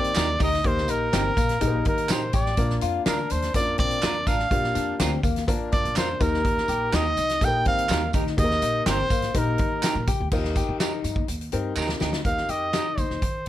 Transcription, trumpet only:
Already playing: D5
0.43 D#5
0.67 C5
0.90 A#4
1.89 A#4
2.12 C5
2.35 D5
3.07 A#4
3.31 C5
3.55 D5
3.79 D5
4.27 F5
5.72 D5
5.98 C5
6.21 A#4
6.95 D#5
7.45 G5
7.67 F5
8.39 D#5
8.90 C5
9.38 A#4
12.25 F5
12.50 D#5
12.99 C5

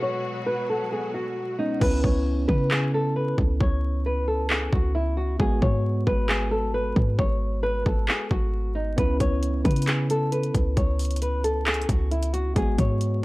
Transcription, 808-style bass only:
1.81 C#2
2.04 C#2
2.49 C#3
3.38 C#2
3.61 C#2
4.73 C#2
5.40 G#1
5.62 G#2
6.07 G#1
6.96 G#2
7.19 G#1
7.86 G#1
8.31 G#1
8.98 C#2
9.20 C#2
9.65 C#3
10.55 C#2
10.77 C#2
11.89 C#2
12.56 G#1
12.79 G#2

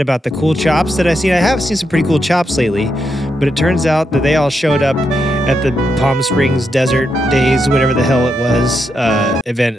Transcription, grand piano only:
0.30 F#2 C#3 F#3 A3 F#4
0.56 C#2 C#3 F#3 A3 F#4
1.41 B1 B2 D3 F#3 B3 F#4
1.94 F#1 F#2 D3 F#3 B3 F#4
2.48 C#2 C#3 G3 A3 E4
2.75 C#2 C#3 G3 A3
2.79 E4
3.57 E2 D3 E3 G#3 B3 E4
4.12 B1 B2 D3 G#3 B3 E4
4.67 F#2 C#3 F#3 A3 F#4
4.93 C#2 C#3 F#3 A3 F#4
5.76 B1 B2 D3 F#3 B3 F#4
6.30 F#1 F#2 D3 F#3 B3 F#4
6.85 C#2 C#3 G3 A3 E4
7.12 C#2 C#3 G3 A3 E4
7.95 E2 D3 E3 G#3 B3 E4
8.50 B1 B2 D3 G#3 B3 E4
9.04 A1 A2 C#3 E3 A3 E4
9.30 E1 E2 C#3 E3 A3 E4

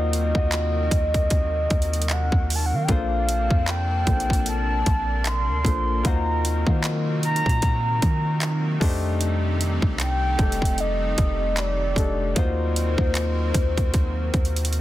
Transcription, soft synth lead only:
Already playing: D#5
2.13 F#5
2.55 A5
2.66 F#5
2.75 F5
2.83 F#5 G5
2.91 F5
3.70 G5
4.49 A5
5.28 C6
6.07 A#5
7.25 A#5
10.01 G5
10.80 D#5
11.59 D5
12.37 C5

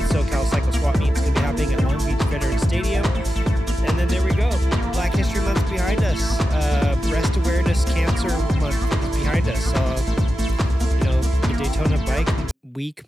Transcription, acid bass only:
0.00 A3
0.11 A3
0.32 A#3
0.53 A#3
0.74 A#3
0.95 G3
1.15 A#3
1.36 A#3
1.57 C4
1.78 C4
1.89 A3
2.10 C4
2.31 A3
2.52 A3
2.73 A3
2.94 C4
3.15 A3
3.36 A3
3.46 A3
3.67 A#3
3.88 A#3
4.09 A#3
4.30 G3
4.51 A#3
4.72 A#3
4.93 C4
5.14 C4
5.25 A3
5.46 C4
5.67 A3
5.88 A3
6.09 A3
6.29 C4
6.50 A3
6.71 A3
6.82 A3
7.03 A3
7.24 A#3
7.45 A#3
7.66 G3
7.87 A#3
8.08 A#3
8.29 C4
8.50 C4
8.60 A3
8.81 C4
9.02 A3
9.23 A3
9.44 A3
9.65 C4
9.86 A3
10.07 A3
10.18 A3
10.39 A3
10.60 A#3
10.81 A#3
11.02 G3
11.23 A#3
11.43 A#3
11.64 C4
11.85 C4
11.96 A3
12.17 C4
12.38 A3

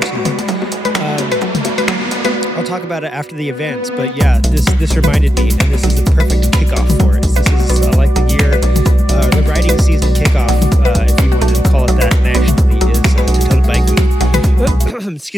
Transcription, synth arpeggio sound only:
0.25 B3
0.48 F#3
0.85 B4
0.95 F#3
1.32 B4
1.42 F#3
1.78 B4
1.88 F#3
2.25 B4
4.21 B3
4.67 F#3
5.04 B4
5.37 B3
5.83 F#3
6.20 B4
6.53 B3
7.00 F#3
7.36 B4
7.69 B3
8.16 F#3
8.53 B4
8.86 B3
9.32 F#3
9.69 B4
10.02 B3
10.49 F#3
10.85 B4
11.18 C#4
11.32 F#4
11.42 A3
11.65 F#3
11.88 F#3
12.01 B4
12.35 B3
12.81 F#3
13.04 F#3
13.18 B4
13.51 B3
13.97 F#3
14.21 F#3
14.34 B4
14.67 B3

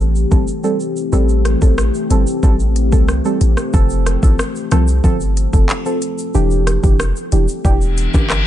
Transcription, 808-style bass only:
Already playing: A1
0.32 G1
1.13 A1
1.62 A1
2.10 G1
2.43 A1
2.92 C2
3.41 A1
3.74 F1
4.23 A1
4.72 C2
5.04 G1
5.53 F1
6.35 E1
6.84 F1
7.32 E1
7.65 E1
8.14 G1

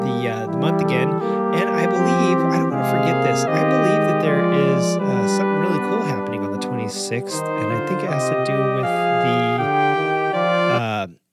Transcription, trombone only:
Already playing: A#3
0.46 G3
1.21 A#3
1.97 C4
2.72 G#3
3.09 A#3
3.48 C4
3.86 G#3
5.00 G3
5.78 B3
6.17 D4
6.55 B3
6.94 G3
7.32 D#3
7.70 D3
8.08 C3
8.46 G3
8.84 F3
9.59 D3
9.96 D#3
10.34 F3
10.71 G3

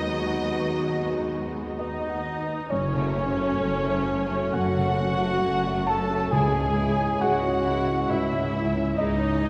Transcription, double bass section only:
Already playing: D#2
2.72 F#1
3.61 F#1
4.55 F#1
5.44 F#1
6.33 C#2
7.22 C#2
8.11 C#2
8.99 C#2

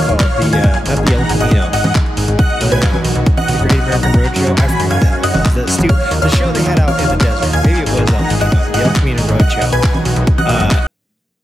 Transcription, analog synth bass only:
0.09 D#1
0.42 D#2
0.53 D#2
0.86 G#1
0.97 G#1
1.30 G#1
1.41 G#1
1.73 G#1
1.84 G#2
2.17 G#1
2.28 G#1
2.61 B1
2.72 B1
3.05 B1
3.16 B1
3.48 B1
3.59 F#1
3.92 B1
4.03 B1
4.36 F#2
4.47 F#2
4.80 F#2
4.91 F#2
5.23 F#2
5.34 F#1
5.67 F#2
5.78 F#1
6.11 D#2
6.22 D#2
6.55 D#2
6.66 D#2
6.99 D#2
7.10 D#1
7.43 D#2
7.54 D#2
7.86 G#1
7.97 G#1
8.30 G#1
8.41 G#1
8.74 G#1
8.85 G#2
9.18 G#1
9.29 G#1
9.62 B1
9.73 B1
10.05 B1
10.16 B1
10.49 B1
10.60 F#1

